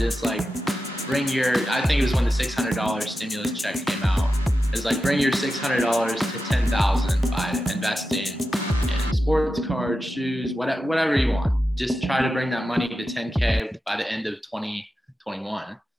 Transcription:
0.11 shaker medium
0.25 muted conga medium
0.25 shaker soft
0.39 low conga medium
0.39 shaker soft
0.55 high conga medium
0.55 shaker soft
0.68 snare medium
0.68 shaker medium
0.85 shaker soft
0.99 shaker soft
1.12 muted conga soft
1.12 shaker soft
1.28 shaker medium
1.43 shaker soft
1.55 snare medium
1.55 shaker soft
1.72 shaker soft
1.84 kick loud
1.84 shaker medium
2.01 high conga medium
2.01 shaker soft
2.13 kick medium
2.13 shaker soft
2.30 shaker soft
2.43 shaker medium
2.58 muted conga medium
2.58 shaker soft
2.71 low conga medium
2.71 shaker soft
2.86 high conga medium
2.86 shaker soft
3.01 shaker medium
3.17 shaker soft
3.30 shaker soft
3.45 muted conga soft
3.45 shaker soft
3.60 shaker medium
3.74 muted conga soft
3.74 shaker soft
3.88 snare medium
3.88 shaker soft
4.04 kick medium
4.04 shaker soft
4.17 kick medium
4.17 muted conga medium
4.17 shaker medium
4.34 shaker soft
4.46 kick loud
4.46 shaker soft
4.63 shaker soft
4.76 shaker medium
4.91 muted conga medium
4.91 shaker soft
5.04 low conga medium
5.04 shaker soft
5.19 high conga medium
5.19 shaker soft
5.33 snare medium
5.33 shaker medium
5.50 shaker soft
5.64 shaker soft
5.78 muted conga soft
5.78 shaker soft
5.93 shaker medium
6.09 shaker soft
6.21 snare medium
6.21 shaker soft
6.38 shaker soft
6.50 kick medium
6.50 shaker medium
6.66 high conga medium
6.66 shaker soft
6.80 kick loud
6.80 shaker soft
6.94 high conga medium
6.94 shaker soft
7.09 kick medium
7.09 shaker medium
7.23 muted conga medium
7.23 shaker soft
7.37 low conga medium
7.37 shaker soft
7.53 high conga medium
7.53 shaker soft
7.66 low conga medium
7.66 shaker medium
7.83 shaker soft
7.97 shaker soft
8.11 muted conga soft
8.11 shaker soft
8.26 shaker medium
8.40 muted conga soft
8.40 shaker soft
8.54 snare medium
8.54 shaker soft
8.70 kick loud
8.70 shaker soft
8.83 kick medium
8.83 muted conga medium
8.83 high conga medium
8.83 shaker medium
8.98 muted conga soft
8.98 shaker soft
9.12 kick medium
9.28 closed hi-hat soft
9.57 closed hi-hat soft
9.57 muted conga medium
9.69 low conga medium
9.86 closed hi-hat soft
9.86 high conga medium
10.15 closed hi-hat soft
10.44 closed hi-hat soft
10.44 muted conga soft
10.73 closed hi-hat soft
11.03 closed hi-hat soft
11.16 kick medium
11.30 closed hi-hat medium
11.30 high conga medium
11.45 kick medium
11.61 closed hi-hat soft
11.75 shaker medium
11.90 closed hi-hat soft
11.90 muted conga medium
12.03 low conga medium
12.19 closed hi-hat soft
12.19 high conga medium
12.33 shaker medium
12.49 closed hi-hat soft
12.49 shaker soft
12.63 shaker soft
12.77 closed hi-hat soft
12.77 muted conga soft
12.92 shaker medium
13.07 closed hi-hat soft
13.07 muted conga soft
13.07 shaker soft
13.21 shaker soft
13.36 kick medium
13.36 closed hi-hat soft
13.49 kick medium
13.49 muted conga medium

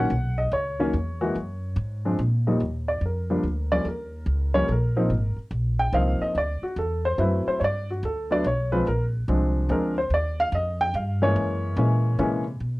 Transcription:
0.00 0.10 C#4 medium
0.00 0.39 F#5 medium
0.10 0.51 B1 medium
0.38 0.53 D#5 medium
0.52 0.92 C#2 medium
0.52 2.15 C#5 medium
0.79 0.93 D#3 medium
0.79 0.93 F#3 medium
0.79 0.93 A#3 medium
0.79 0.93 C#4 medium
0.93 1.34 E2 medium
1.21 1.34 E3 medium
1.21 1.34 G#3 medium
1.21 1.34 A#3 medium
1.21 1.34 F#4 medium
1.35 1.75 F#2 medium
1.76 2.17 G#2 medium
2.05 2.18 F3 medium
2.05 2.18 G#3 soft
2.05 2.18 C4 medium
2.05 2.18 D4 medium
2.19 2.59 A#2 medium
2.47 2.60 D#2 medium
2.47 2.60 F3 medium
2.47 2.60 G3 soft
2.47 2.60 A#3 soft
2.47 2.60 D#4 medium
2.60 3.00 D#2 medium
2.88 3.02 D5 medium
3.01 3.42 F2 medium
3.06 3.69 A#4 medium
3.30 3.43 F3 medium
3.30 3.43 G3 medium
3.30 3.43 A#3 medium
3.30 3.43 D4 medium
3.43 3.84 D2 medium
3.72 3.85 F3 medium
3.72 3.85 G3 medium
3.72 3.85 A#3 soft
3.72 3.85 C#4 medium
3.72 3.86 D5 medium
3.83 4.25 D#2 medium
3.83 3.87 A4 soft
3.88 4.52 A#4 medium
4.26 4.67 C#2 medium
4.54 4.68 F3 medium
4.54 4.68 G3 medium
4.54 4.68 A#3 medium
4.54 4.68 C#4 medium
4.54 4.69 C#5 medium
4.68 5.09 A#1 medium
4.68 4.71 A4 soft
4.68 5.35 A#4 medium
4.96 5.09 F3 medium
4.96 5.10 A#3 medium
4.96 5.10 C4 medium
4.96 5.10 D#4 medium
5.10 5.36 G#1 medium
5.36 muted upright bass stroke soft
5.51 5.92 A#1 medium
5.79 5.94 G5 medium
5.93 6.19 C2 medium
5.93 6.35 F3 medium
5.93 6.36 A#3 medium
5.93 6.36 C4 medium
5.93 6.36 D#4 medium
5.93 6.21 F5 medium
6.21 6.36 D#5 medium
6.21 muted upright bass stroke soft
6.35 6.60 D2 medium
6.35 6.63 D5 medium
6.62 6.77 F#4 medium
6.62 muted upright bass stroke soft
6.76 7.17 E2 medium
6.76 7.04 A4 medium
7.05 7.19 C5 medium
7.18 7.44 F#2 medium
7.18 7.60 F#3 medium
7.18 7.60 A3 medium
7.18 7.60 C4 medium
7.18 7.60 E4 medium
7.18 7.46 B4 medium
7.46 7.61 C5 medium
7.46 muted upright bass stroke soft
7.60 8.01 G2 medium
7.60 7.63 C#5 medium
7.64 7.89 D5 medium
7.91 8.03 F#4 medium
8.03 8.43 D2 medium
8.03 8.30 A4 medium
8.31 8.43 F#3 medium
8.31 8.43 A3 medium
8.31 8.43 B3 medium
8.31 8.43 D4 medium
8.31 8.45 D5 medium
8.44 8.84 B1 medium
8.44 8.72 C#5 medium
8.72 8.85 F3 medium
8.72 8.85 G#3 medium
8.72 8.85 C4 medium
8.72 8.85 F4 medium
8.72 8.86 B4 medium
8.87 9.27 A#1 medium
8.87 9.04 A#4 medium
9.28 9.68 C2 medium
9.28 9.68 F3 medium
9.28 9.68 G#3 medium
9.28 9.68 C4 medium
9.28 9.68 D4 medium
9.69 10.09 D2 medium
9.69 9.94 F3 medium
9.69 9.94 G#3 medium
9.69 9.94 C4 medium
9.69 9.94 D4 medium
9.69 9.96 A#4 medium
9.98 10.11 C5 medium
10.10 10.51 D#2 medium
10.10 10.38 D5 medium
10.40 10.53 F5 loud
10.52 10.92 F2 medium
10.52 10.80 D#5 medium
10.81 10.94 G5 loud
10.94 11.34 G2 medium
10.94 11.21 F5 medium
11.22 11.74 E3 medium
11.22 11.74 G#3 medium
11.22 11.75 A#3 medium
11.22 11.75 C#4 medium
11.22 12.15 C#5 medium
11.36 11.76 F#2 medium
11.77 12.17 A#2 medium
11.77 12.17 E3 medium
11.77 12.17 G#3 medium
11.77 12.17 A#3 medium
11.77 12.18 C#4 medium
12.19 12.59 C3 medium
12.19 12.43 E3 medium
12.19 12.43 G#3 medium
12.19 12.43 A#3 medium
12.19 12.43 C#4 medium
12.60 12.79 B2 medium

